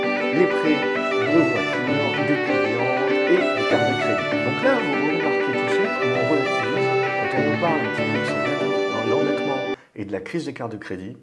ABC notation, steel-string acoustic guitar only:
X:1
M:4/4
L:1/8
Q:"Swing" 1/4=197
K:G
V:1 name="Steel-string acoustic guitar"
[G,B,DG] [B,DG] [G,B,DG] [B,DG] [G,B,DG] [B,DG] [G,B,DG] [B,DG] | [D,,A,,D,A,DF] [D,A,DF] [D,A,DF] [D,A,DF] [D,,A,,D,A,DF] [D,A,DF] [D,A,DF] [D,A,DF] | [CDGc] [DGc] [CDGc] [DGc] [CDGc] [DGc] [CDGc] [DGc] | [D,,A,,D,A,DF] [D,A,DF] [D,A,DF] [D,A,DF] [D,,A,,D,A,DF] [D,A,DF] [D,A,DF] [D,A,DF] |
[G,B,DG] [B,DG] [G,B,DG] [B,DG] [G,B,DG] [B,DG] [G,B,DG] [B,DG] | [C,E,G,CG] [G,CG] [E,G,CG] [G,CG] [C,E,G,CG] [G,CG] [E,G,CG] [G,CG] | [D,,A,,D,A,DF] [D,A,DF] [D,A,DF] [D,A,DF] [D,,A,,D,A,DF] [D,A,DF] [D,A,DF] [D,A,DF] | [G,B,DG] [B,DG] [G,B,DG] [B,DG] [G,B,DG] [B,DG] [G,B,DG] [B,DG] |]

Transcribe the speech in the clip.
les prêts de voitures, d'étudiants et de cartes de crédit. Donc là, vous remarquez tout de suite et on relativise quand on nous parle un petit peu de l'endettement et de la crise des cartes de crédit.